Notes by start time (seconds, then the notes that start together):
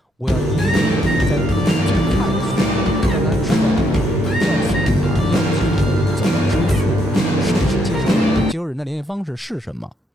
0.27 G1 G2 D3 G3 D4 F4 B4, kick, open hi-hat
0.57 G1 A#5, open hi-hat
0.73 D2 G2 E3, snare, open hi-hat
0.90 G5
1.02 G1 G2 E3 A#5, kick, snare, open hi-hat
1.19 G1 G2 D3 G5, kick, open hi-hat
1.37 F5
1.49 F1 D5, kick, open hi-hat
1.65 G1 G2 E3 F5, snare, open hi-hat
1.83 D5
1.94 G1 G2 E3, kick, open hi-hat
2.11 C2 C3 G3 G#3 C#4 F4 B4, kick, open hi-hat
2.26 G3 C4 E4 A#4
2.40 C2, open hi-hat
2.57 C2 C3 A3, snare, open hi-hat
2.86 C2 C3 A3, kick, open hi-hat
3.03 C2 C3 G3, kick, open hi-hat
3.32 C2, kick, open hi-hat
3.47 C2 C3 A3, snare, open hi-hat
3.77 A1 C3 A3, kick, open hi-hat
3.94 G1 G2 D3 G3 D4 F4 B4, kick, open hi-hat
4.23 G1, open hi-hat
4.27 A#5
4.39 D2 G2 E3, snare, open hi-hat
4.57 G5
4.69 G1 G2 E3, kick, open hi-hat
4.74 A#5
4.86 G1 G2 D3 G5, kick, open hi-hat
5.03 F5
5.15 F1 D5, kick, open hi-hat
5.32 G1 G2 E3 F5, snare, open hi-hat
5.50 F5
5.60 G1 G2 E3, kick, open hi-hat
5.76 G1 G2 D3, kick, open hi-hat
6.06 G1, open hi-hat
6.23 G1 G2 E3, snare, open hi-hat
6.51 G1 G2 E3, kick, open hi-hat
6.68 G1 G2 D3, kick, open hi-hat
6.98 G1, open hi-hat
7.14 G1 G2 E3, snare, open hi-hat
7.43 B1 G2 E3, snare
7.54 snare
7.60 C2 C3 G3 C4 E4 A#4, kick, open hi-hat
7.90 C2, open hi-hat
7.95 A#4
8.06 G2 C3 A3 C5, snare, open hi-hat
8.23 D5
8.35 C2 C3 A3 G5, kick, open hi-hat